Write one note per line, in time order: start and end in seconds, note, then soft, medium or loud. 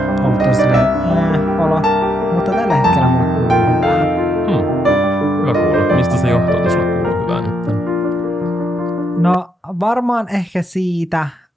0.00 0.69 C2 medium
0.00 0.19 G2 soft
0.00 0.41 C5 medium
0.08 0.36 G3 soft
0.25 0.52 D#4 soft
0.40 0.69 G4 soft
0.40 0.58 D#5 medium
0.58 0.76 D#4 soft
0.58 0.76 D5 medium
0.71 2.80 C2 medium
0.71 1.84 E5 medium
0.93 1.22 G2 soft
1.10 1.40 G3 soft
1.29 1.59 A#3 soft
1.47 1.78 G4 soft
1.67 1.96 A#3 soft
1.84 2.13 A#4 soft
1.84 2.53 A5 medium
2.02 2.30 G4 soft
2.22 2.48 A#3 medium
2.38 2.64 G4 soft
2.52 2.80 A#3 soft
2.52 2.70 G5 medium
2.70 2.87 G3 soft
2.70 2.87 A#5 medium
2.84 4.81 F2 medium
2.84 3.50 A5 medium
3.02 3.29 C3 soft
3.19 3.45 D#3 soft
3.35 3.61 A3 soft
3.50 3.78 F4 soft
3.50 3.84 G5 medium
3.67 3.94 D#4 soft
3.83 4.11 A4 soft
3.83 4.85 F5 medium
4.00 4.28 D#4 soft
4.17 4.45 F4 soft
4.34 4.62 A3 soft
4.51 4.79 D#3 soft
4.69 4.86 C3 soft
4.85 5.89 G2 medium
4.85 5.56 D5 medium
5.03 5.32 G3 soft
5.21 5.49 D3 soft
5.38 5.67 A#3 soft
5.54 5.84 F4 soft
5.54 5.73 D#5 medium
5.74 5.92 D4 soft
5.74 5.92 C5 medium
5.89 7.01 F2 soft
5.89 6.27 D5 medium
6.11 6.40 C3 soft
6.27 6.58 F3 soft
6.27 6.47 D#5 medium
6.48 6.78 A3 soft
6.48 6.67 D5 medium
6.66 6.98 F4 soft
6.66 7.05 C5 medium
6.86 7.05 A3 soft
7.05 9.32 A#2 soft
7.05 8.97 A#4 medium
7.27 7.58 F3 soft
7.47 7.78 A#3 soft
7.67 7.97 D4 soft
7.87 8.16 F4 soft
8.04 8.34 D4 soft
8.24 8.53 A#3 soft
8.41 8.71 F3 soft
8.60 8.90 D4 soft
8.79 9.09 F4 soft
8.98 9.28 D4 soft
9.16 9.35 A#3 soft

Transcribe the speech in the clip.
ollut tosi silleen äh, olo, mutta tällä hetkellä mulle kuuluu hyvää. Hmm. Hyvä kuulla. Mistä se johtuu, että sulle kuuluu hyvää nyt? No varmaan ehkä siitä,